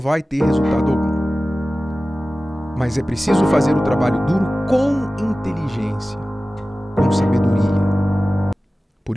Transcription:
0.40 3.24 D#2 soft
0.40 3.24 D#3 soft
0.40 3.24 G3 soft
0.40 3.24 D#4 soft
0.40 3.25 A#4 soft
3.28 6.53 G#1 soft
3.28 6.53 G#2 soft
3.28 6.53 G#3 soft
3.28 6.53 C4 soft
3.28 6.54 A#4 medium
6.97 8.53 G1 soft
6.97 8.53 G2 soft
6.97 8.53 G3 soft
6.97 8.53 D#4 soft
6.97 8.53 A#4 soft

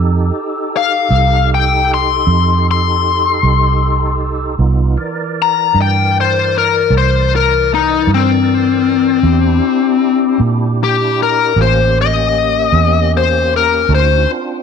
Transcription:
0.00 0.30 F2 medium
0.00 4.56 D#4 medium
0.00 4.55 G4 medium
0.00 4.56 A4 medium
0.77 1.50 F5 medium
1.10 2.23 C2 loud
1.55 1.90 G5 medium
1.94 2.66 C6 medium
2.27 3.39 F2 medium
2.71 4.97 C6 medium
3.43 4.55 C2 medium
4.59 4.95 C2 medium
4.59 4.98 B3 medium
4.59 4.98 D#4 medium
4.59 4.98 F4 medium
4.97 9.20 E3 medium
4.97 9.20 A#4 medium
4.97 9.20 D5 medium
5.42 5.77 A#5 medium
5.75 6.87 G2 medium
5.82 6.16 G5 medium
6.20 6.55 C5 medium
6.58 6.93 A#4 medium
6.90 8.03 C2 medium
6.98 7.32 C5 medium
7.36 7.71 A#4 medium
7.74 8.09 D#4 medium
8.07 9.20 G2 medium
8.14 10.40 C4 medium
9.23 9.59 E2 medium
9.23 11.54 D4 medium
9.23 11.54 E4 medium
9.23 11.54 G4 medium
10.40 11.52 A#2 medium
10.84 11.19 G4 medium
11.23 11.58 A#4 medium
11.56 12.69 A1 medium
11.56 13.87 A#3 medium
11.56 13.87 C#4 medium
11.56 13.87 G4 medium
11.62 11.97 C5 medium
12.01 13.11 D#5 medium
12.72 13.85 E2 medium
13.17 13.52 C5 medium
13.56 13.91 A#4 medium
13.89 14.25 D2 medium
13.89 14.28 C#4 medium
13.89 14.28 D#4 medium
13.89 14.28 F#4 medium
13.95 14.30 C5 medium
14.29 14.63 C4 medium
14.29 14.63 D4 medium
14.29 14.63 F4 medium

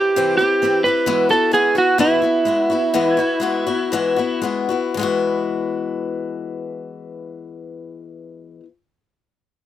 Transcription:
0.00 0.16 C4 soft
0.00 0.16 E4 soft
0.00 0.15 G4 medium
0.16 0.39 C3 medium
0.16 0.39 E3 medium
0.16 0.40 C4 medium
0.16 0.39 E4 medium
0.16 0.38 G4 medium
0.39 0.62 C4 soft
0.39 0.63 E4 medium
0.39 0.62 G4 medium
0.62 0.85 E3 medium
0.62 0.85 C4 medium
0.62 0.85 E4 medium
0.62 0.84 G4 medium
0.84 1.07 C4 soft
0.84 1.06 E4 medium
0.84 1.07 G4 medium
0.84 1.30 B4 loud
1.06 1.30 E3 medium
1.06 1.30 G#3 medium
1.06 1.30 B3 medium
1.06 1.30 E4 medium
1.06 1.28 F#4 medium
1.29 1.52 B3 medium
1.29 1.53 E4 medium
1.29 1.53 F#4 medium
1.29 1.52 A4 loud
1.51 1.75 G#3 medium
1.51 1.76 B3 medium
1.51 1.75 E4 medium
1.51 1.74 F#4 medium
1.51 1.77 G#4 loud
1.75 1.98 B3 soft
1.75 1.98 E4 medium
1.75 1.99 F#4 medium
1.98 2.22 E3 medium
1.98 2.22 G#3 medium
1.98 2.23 B3 loud
1.98 2.22 E4 loud
1.98 2.21 F#4 medium
2.22 2.45 B3 soft
2.22 2.46 E4 medium
2.22 2.46 F#4 medium
2.45 2.69 G#3 medium
2.45 2.70 B3 medium
2.45 2.70 E4 medium
2.45 2.68 F#4 medium
2.70 2.93 B3 soft
2.70 2.94 E4 medium
2.70 2.94 F#4 medium
2.94 3.18 E3 medium
2.94 3.18 G#3 loud
2.94 3.18 B3 medium
2.94 3.17 E4 medium
2.94 3.16 F#4 loud
3.17 3.40 B3 medium
3.17 3.41 E4 medium
3.17 3.42 F#4 medium
3.40 3.66 G#3 medium
3.40 3.67 B3 medium
3.40 3.66 E4 medium
3.40 3.65 F#4 medium
3.67 3.92 B3 medium
3.67 3.92 E4 medium
3.67 3.92 F#4 medium
3.92 4.17 E3 medium
3.92 4.18 G#3 medium
3.92 4.18 B3 medium
3.92 4.17 E4 loud
3.92 4.15 F#4 medium
4.16 4.42 B3 medium
4.16 4.43 E4 medium
4.16 4.43 F#4 medium
4.42 4.69 G#3 medium
4.42 4.70 B3 medium
4.42 4.69 E4 medium
4.42 4.67 F#4 medium
4.69 4.97 B3 soft
4.69 4.97 E4 medium
4.69 4.96 F#4 medium
4.94 8.60 E3 medium
4.94 8.63 G#3 medium
4.99 8.65 B3 medium
4.99 8.67 E4 medium
4.99 8.68 F#4 loud

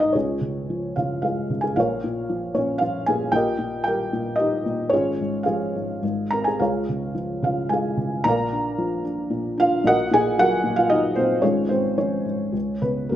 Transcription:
0.00 0.10 G#1 medium
0.00 0.13 G#2 medium
0.00 0.03 D#4 medium
0.00 0.15 D#4 medium
0.00 0.16 D#5 medium
0.13 1.73 C#2 medium
0.13 0.94 C#4 medium
0.13 0.94 F4 medium
0.13 0.94 G#4 soft
0.13 0.92 C#5 medium
0.41 0.95 C#3 soft
0.70 1.74 F3 medium
0.96 1.49 C#3 medium
0.96 1.23 F4 medium
0.96 1.20 F5 medium
1.22 1.75 G#3 soft
1.22 1.62 F4 medium
1.22 1.61 G#4 medium
1.22 1.64 F5 medium
1.50 1.76 C#3 soft
1.61 1.76 G#4 medium
1.61 1.76 G#5 medium
1.76 3.29 A#1 medium
1.76 2.02 A#2 medium
1.76 2.52 A#4 medium
1.76 2.53 C#5 medium
1.76 2.57 F5 medium
1.80 2.53 F4 medium
2.04 2.53 A#2 medium
2.30 2.80 F3 medium
2.55 3.07 A#2 medium
2.55 2.81 C#4 medium
2.55 2.82 C#5 medium
2.78 3.31 F3 medium
2.78 3.04 F5 medium
2.82 3.06 F4 medium
3.06 3.31 A#2 medium
3.06 3.33 G#4 medium
3.06 3.33 G#5 medium
3.32 4.87 A#1 medium
3.32 3.57 A#2 medium
3.32 3.83 D#5 medium
3.32 3.81 G5 loud
3.36 3.83 G4 medium
3.36 3.83 A#4 medium
3.59 4.11 A#2 medium
3.84 4.38 G3 medium
3.84 4.36 G4 medium
3.84 4.36 A#4 medium
3.84 4.39 G5 loud
4.13 4.64 A#2 medium
4.36 4.91 G3 medium
4.36 4.88 D#4 medium
4.36 4.88 G4 medium
4.36 4.92 D#5 medium
4.66 4.91 A#2 medium
4.89 5.99 G#1 medium
4.89 5.19 G#2 medium
4.89 5.43 C#4 medium
4.89 5.43 G#4 medium
4.89 5.41 C#5 loud
4.94 5.43 F4 medium
5.20 5.74 G#2 medium
5.43 6.28 F4 medium
5.43 6.28 G#4 medium
5.43 6.26 F5 medium
5.48 6.02 F3 medium
5.75 6.01 G#2 medium
6.02 6.57 G#1 medium
6.02 6.59 G#2 medium
6.31 6.60 C4 soft
6.31 6.46 A#4 medium
6.31 6.44 A#5 medium
6.44 6.60 G#4 medium
6.44 6.60 G#5 medium
6.60 8.21 C#2 medium
6.60 7.13 F4 medium
6.60 7.13 G#4 medium
6.60 7.13 C#5 medium
6.60 7.12 F5 medium
6.89 7.41 C#3 soft
7.15 8.22 F3 medium
7.42 7.96 C#3 medium
7.42 7.70 F4 medium
7.42 7.69 F5 medium
7.69 8.24 G#3 medium
7.69 8.23 F5 medium
7.69 8.27 G#5 medium
7.74 8.23 G#4 medium
7.97 8.24 C#3 medium
8.24 9.81 A#1 medium
8.24 9.29 A#2 medium
8.24 9.00 A#5 loud
8.28 9.03 A#4 medium
8.28 9.03 D5 medium
8.28 9.03 F5 medium
8.52 9.03 D4 medium
8.78 9.81 F3 medium
9.05 9.56 D4 medium
9.30 9.83 A#2 medium
9.57 9.84 D4 medium
9.57 9.84 F4 medium
9.57 9.84 F5 loud
9.84 11.38 A#1 medium
9.84 10.10 A#2 medium
9.84 10.11 F#4 medium
9.84 10.11 A#4 medium
9.84 10.11 D#5 medium
9.84 10.11 F#5 loud
10.11 10.62 A#2 medium
10.11 10.37 G#4 medium
10.11 10.37 G#5 loud
10.39 10.88 F#3 medium
10.39 10.75 F#4 medium
10.39 10.75 A#4 medium
10.39 10.75 F#5 loud
10.64 11.16 A#2 medium
10.76 10.90 F4 medium
10.76 10.90 F5 loud
10.90 11.41 F#3 medium
10.90 11.15 D#4 medium
10.90 11.17 D#5 loud
11.16 11.42 A#2 medium
11.16 11.42 C4 medium
11.16 11.43 C5 loud
11.42 12.51 G#1 medium
11.42 11.69 G#2 medium
11.42 11.68 C#4 medium
11.42 11.69 F4 medium
11.42 11.68 G#4 medium
11.42 11.70 C#5 medium
11.69 12.24 G#2 medium
11.69 11.96 C4 medium
11.69 11.95 C5 medium
11.98 12.53 F3 medium
11.98 12.80 C#4 medium
11.98 12.80 F4 medium
11.98 12.80 C#5 medium
12.25 12.53 G#2 medium
12.53 13.09 C#2 medium
12.82 13.10 C#3 soft
12.82 13.10 B3 medium
12.82 13.12 B4 medium
13.09 13.15 F#1 soft
13.09 13.15 F#2 soft
13.09 13.15 A#3 medium
13.09 13.15 C#4 soft
13.09 13.15 A#4 medium

